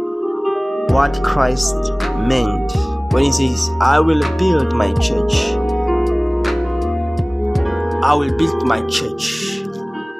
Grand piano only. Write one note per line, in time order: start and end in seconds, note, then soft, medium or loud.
0.88 1.84 F3 medium
0.88 1.82 G#3 medium
0.88 1.83 C#4 medium
0.88 1.83 D#4 medium
0.88 1.84 A#4 medium
1.99 2.95 F3 medium
1.99 2.93 G#3 medium
1.99 2.94 C#4 medium
1.99 2.94 D#4 medium
2.03 2.95 A#4 medium
3.10 4.04 F#3 medium
3.10 4.05 C#4 medium
3.10 4.05 D#4 medium
3.10 4.06 F4 medium
3.10 4.06 A#4 medium
4.22 5.16 F#3 medium
4.22 5.16 C#4 medium
4.22 5.17 D#4 medium
4.22 5.17 F4 medium
4.22 5.18 C#5 medium
5.32 6.26 G#3 medium
5.32 6.27 C#4 medium
5.32 6.27 D#4 medium
5.32 6.28 F#4 medium
5.32 6.28 B4 medium
6.43 7.38 G#3 medium
6.43 7.38 C#4 medium
6.43 7.39 D#4 medium
6.43 7.39 F#4 medium
6.43 7.40 B4 medium
7.55 8.49 G#3 medium
7.55 8.50 C#4 medium
7.55 8.50 E4 medium
7.55 8.51 F#4 medium
7.59 7.64 A#4 medium
7.65 8.54 B4 medium
8.66 9.60 G#3 medium
8.66 9.61 C#4 medium
8.66 9.61 E4 medium
8.66 9.62 F#4 medium
8.66 9.62 B4 medium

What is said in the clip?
what christ meant when he says i will build my church I will build my church.